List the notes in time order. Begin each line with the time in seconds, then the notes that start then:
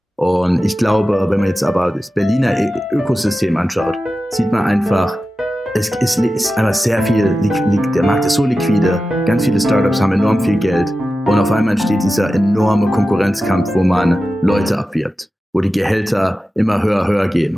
0.59 A4
0.86 E5
1.13 D5
1.39 C5
1.66 D5
2.19 E5
2.46 F5
2.73 E5
2.99 D5
3.26 C5
3.79 E4 G5
4.05 B4
4.32 A4 F#5
4.59 G4
4.86 A4 E5
5.39 B4 D#5
5.66 C5
5.92 B4 F#5
6.18 A4
6.44 G4 E5
6.71 D5
6.97 A2 C5 E5
7.24 E3
7.50 D3 B4 G5
7.77 C3
8.03 D3 A4 F5
8.57 E3 G#4
8.83 F3
9.11 E3 B4
9.38 D3
9.64 C3 A4 E5
9.92 G4
10.19 C3 A4 E5
10.46 E3
10.73 D3 G4 G5
10.99 C3
11.26 D3 F4 A#5
11.80 F3 C4 A5
12.06 D4
12.33 E4
12.60 F4
12.86 C3 G4 G5
12.93 F5
13.01 G5
13.14 E4
13.41 A2 D4 F4
13.68 C5
13.95 G2 C4 A#4
14.21 A4
14.48 F2 D4 A#4